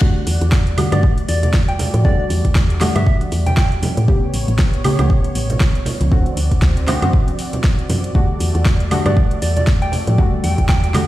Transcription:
0.01 E2 D3 G3 A3 F#4 D5, kick
0.27 E2, open hi-hat
0.41 E2, closed hi-hat
0.52 kick, snare
0.67 closed hi-hat
0.78 D3 G3 A3 F#4, open hi-hat, low conga, high woodblock
0.92 G2 D3 G3 A3 F#4 D5, closed hi-hat, high conga, high woodblock
1.03 kick
1.18 closed hi-hat
1.29 E2 D5, open hi-hat
1.43 D5, closed hi-hat, low conga
1.54 kick, snare
1.68 G5, closed hi-hat
1.79 open hi-hat, low conga
1.94 A2, closed hi-hat, high conga
2.04 E2 D3 G3 A3 F#4 D5, kick
2.19 D5
2.29 E2, open hi-hat, high conga
2.45 E2, kick, closed hi-hat
2.55 kick, snare
2.70 closed hi-hat
2.81 D3 G3 A3 F#4, snare, open hi-hat, low conga, high woodblock
2.95 G2 D3 G3 A3 F#4 E5, closed hi-hat, high conga, high woodblock
3.07 E5, kick
3.21 closed hi-hat, high conga
3.32 E2, open hi-hat
3.46 G5, closed hi-hat, low conga
3.57 G5, kick, snare
3.72 closed hi-hat
3.82 open hi-hat, high conga, low conga
3.97 A2, closed hi-hat
4.08 A1 C#3 A3 B3 G4 C#5, kick
4.34 A1, open hi-hat
4.48 A1, closed hi-hat
4.59 kick, snare
4.74 closed hi-hat
4.84 C#3 A3 B3 G4, open hi-hat, low conga, high woodblock
4.99 C#2 C#3 A3 B3 G4, closed hi-hat, high conga, high woodblock
5.10 kick
5.24 closed hi-hat
5.35 A1, open hi-hat
5.50 closed hi-hat, low conga
5.60 kick, snare
5.75 closed hi-hat
5.86 open hi-hat, low conga
6.01 C#2, closed hi-hat, high conga
6.11 D2 D3 A3 C4 F#4 D5, kick
6.26 closed hi-hat
6.36 D2, open hi-hat, high conga
6.52 D2, kick, closed hi-hat
6.62 kick, snare
6.77 closed hi-hat
6.87 D3 A3 C4 F#4, snare, open hi-hat, low conga, high woodblock
7.02 F#2 D3 A3 C4 F#4, closed hi-hat, high conga, high woodblock
7.13 kick
7.28 closed hi-hat, high conga
7.39 open hi-hat
7.53 closed hi-hat, low conga
7.64 kick, snare
7.79 closed hi-hat
7.90 F#2, open hi-hat, high conga, low conga
8.04 closed hi-hat
8.15 E2 D3 G3 A3 F#4, kick
8.40 E2, open hi-hat
8.55 E2, closed hi-hat
8.65 kick, snare
8.80 closed hi-hat
8.91 D3 G3 A3 F#4, open hi-hat, low conga, high woodblock
9.05 G2 D3 G3 A3 F#4 D5, closed hi-hat, high conga, high woodblock
9.17 kick
9.31 closed hi-hat
9.42 E2 D5, open hi-hat
9.57 D5, closed hi-hat, low conga
9.67 kick, snare
9.82 G5, closed hi-hat
9.92 open hi-hat, low conga
10.07 A2, closed hi-hat, high conga
10.18 E2 D3 G3 A3 F#4, kick
10.44 E2 G5, open hi-hat, high conga
10.58 E2, kick, closed hi-hat
10.69 G5, kick, snare
10.84 G5, closed hi-hat
10.94 D3 G3 A3 F#4, snare, open hi-hat, low conga, high woodblock

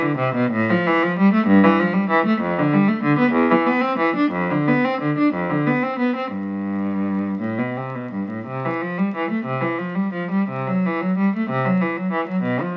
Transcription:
0.01 D3
0.18 C3
0.35 B2
0.51 A2
0.70 F3
0.87 E3
1.03 F3
1.19 G3
1.34 A3
1.47 G2
1.63 E3
1.79 F3
1.93 G3
2.10 E3
2.26 A3
2.41 F2
2.58 D3
2.73 G3
2.88 A3
3.04 D3
3.19 B3
3.32 E2
3.51 E3
3.66 B3
3.81 C4
3.98 E3
4.16 D4
4.31 F2
4.50 D3
4.67 B3
4.84 C4
5.01 D3
5.18 D4
5.33 F2
5.50 D3
5.67 B3
5.83 C4
5.99 B3
6.16 C4
6.33 G2
7.40 A2
7.58 B2
7.77 C3
7.95 B2
8.12 G2
8.29 A2
8.47 C3
8.65 E3
8.82 F3
8.98 G3
9.16 E3
9.31 A3
9.45 C3
9.60 E3
9.78 F3
9.95 G3
10.13 F3
10.31 G3
10.49 C3
10.67 F#3
10.86 E3
11.01 F#3
11.17 G3
11.36 A3
11.50 C3
11.65 F#3
11.81 E3
11.97 F#3
12.12 E3
12.28 F#3
12.42 B2
12.60 F3

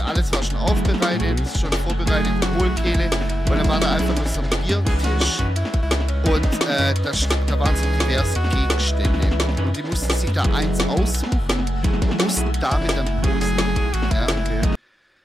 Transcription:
Already playing: A3 F#5 G#5
0.07 snare
0.15 kick, closed hi-hat, ride
0.25 F#1
0.33 snare, closed hi-hat, ride
0.42 snare
0.50 closed hi-hat, ride
0.66 F#3 A3 E4 G#4, kick, closed hi-hat, ride
0.77 snare
0.85 kick, snare, closed hi-hat, ride
0.94 snare
1.02 snare, closed hi-hat, ride
1.11 snare
1.19 B1 F#3 A3 E4 G#4, closed hi-hat, ride
1.28 ride
1.37 closed hi-hat, ride
1.46 snare
1.55 F#1, kick, closed hi-hat, ride
1.64 snare
1.72 snare, closed hi-hat, ride
1.89 snare, closed hi-hat, ride
2.06 F#3 A3 E4 G#4, kick, closed hi-hat, ride
2.16 ride
2.25 snare, closed hi-hat, ride
2.42 F#4, snare, closed hi-hat, ride
2.52 snare
2.59 B1 F#3 A3 E4 G#4, kick, closed hi-hat, ride
2.77 A1 E4, closed hi-hat, ride
2.86 snare
2.94 F#1, kick, closed hi-hat, ride
3.12 snare, closed hi-hat, ride
3.21 snare
3.29 E4, closed hi-hat, ride
3.45 F#3 A3 E4 G#4, kick, closed hi-hat, ride
3.56 snare
3.64 kick, snare, closed hi-hat, ride
3.73 snare
3.82 snare, closed hi-hat, ride
3.91 snare
3.99 B1 F#3 A3 E4 G#4, snare, closed hi-hat, ride
4.08 snare, ride
4.16 A1, snare, closed hi-hat, ride
4.26 snare, ride
4.34 F#1, closed hi-hat, ride
4.43 snare
4.51 snare, closed hi-hat, ride
4.69 F#2, snare, closed hi-hat, ride
4.85 C#2 E3 C#4 D#4 G#4 B4 D#5 C#6, kick, closed hi-hat, crash, ride
4.96 ride
5.03 F#4, snare, closed hi-hat, ride
5.20 snare, closed hi-hat, ride
5.30 snare
5.38 F#2 E3 C#4 D#4 F#4 B4, kick, closed hi-hat, ride
5.56 E4, closed hi-hat, ride
5.65 snare
5.73 kick, closed hi-hat, ride
5.83 C#2 E4
5.91 snare, closed hi-hat, ride
6.00 snare
6.08 C#4, closed hi-hat, ride
6.25 E3 C#4 D#4 B4, kick, closed hi-hat, ride
6.35 snare
6.43 D#4, kick, snare, closed hi-hat, ride
6.52 snare
6.61 snare, closed hi-hat, ride
6.69 snare
6.78 F#2 E3 C#4 D#4 B4, closed hi-hat, ride
6.87 ride
6.96 closed hi-hat, ride
7.04 snare
7.13 C#2, kick, closed hi-hat, ride
7.22 snare
7.30 snare, closed hi-hat, ride
7.48 snare, closed hi-hat, ride
7.64 E3 C#4 D#4 G#4 B4 B5, kick, closed hi-hat, ride
7.74 ride
7.83 snare, closed hi-hat, ride
8.00 snare, closed hi-hat, ride
8.10 snare
8.17 F#2 E3 C#4 D#4 B4, kick, closed hi-hat, ride
8.35 E2 F#4, closed hi-hat, ride
8.44 snare
8.53 C#2, kick, closed hi-hat, ride
8.70 snare, closed hi-hat, ride
8.79 snare
8.87 E4, closed hi-hat, ride
9.04 E3 C#4 B4 D#5, kick, closed hi-hat, ride
9.14 snare
9.22 kick, snare, closed hi-hat, ride
9.31 snare
9.40 snare, closed hi-hat, ride
9.48 snare
9.57 F#2 E3 C#4 D#4 B4, closed hi-hat, ride
9.67 ride
9.74 closed hi-hat, ride
9.84 snare
9.92 B1, kick, closed hi-hat, ride
10.02 snare
10.10 snare, closed hi-hat, ride
10.27 F#2, snare, closed hi-hat, ride
10.43 F#1 F#3 A3 E4 G#4 F#5 G#5 E6, kick, closed hi-hat, ride
10.54 ride
10.62 snare, closed hi-hat, ride
10.80 snare, closed hi-hat, ride
10.90 snare
10.96 B1 F#3 A3 E4 G#4, kick, closed hi-hat, ride
11.14 closed hi-hat, ride
11.23 snare
11.32 kick, closed hi-hat, ride
11.41 F#1
11.49 snare, closed hi-hat, ride
11.59 snare
11.67 closed hi-hat, ride
11.83 F#3 A3 E4 G#4, kick, closed hi-hat, ride
11.94 snare
12.02 kick, snare, closed hi-hat, ride
12.11 snare
12.18 snare, closed hi-hat, ride
12.28 snare
12.36 B1 F#3 A3 E4 G#4, closed hi-hat, ride
12.46 ride
12.54 closed hi-hat, ride
12.63 snare
12.71 F#1 E4, kick, closed hi-hat, ride
12.81 snare
12.89 snare, closed hi-hat, ride
13.06 snare, closed hi-hat, ride
13.22 F#3 A3 E4 G#4, kick, closed hi-hat, ride
13.33 ride
13.41 G#4, snare, closed hi-hat, ride
13.58 snare, closed hi-hat, ride
13.68 snare
13.76 B1 F#3 A3 E4 G#4, kick, closed hi-hat, ride
13.93 A1 F#4, closed hi-hat, ride
14.02 snare
14.11 F#1 E4, kick, closed hi-hat, ride
14.28 snare, closed hi-hat, ride
14.37 snare
14.45 closed hi-hat, ride
14.62 E3 F#3 A3 D#4 G#4, kick, closed hi-hat, ride
14.72 snare

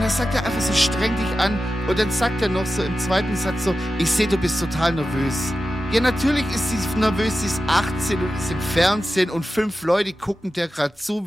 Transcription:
Already playing: F#1 F#2 F#3 A#3 E4 E5
0.16 D5
0.42 B1 B2 F#3 B3 D4 F#4 C#5
1.48 D4 F#4 B4
4.96 B1 F#2 F#3 B3 D4 F#4

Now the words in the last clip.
dann sagt er einfach so, streng dich an, und dann sagt er noch so im zweiten Satz so, ich sehe, du bist total nervös. Ja, natürlich ist sie nervös, sie ist 18 und ist im Fernsehen und fünf Leute gucken der gerade zu,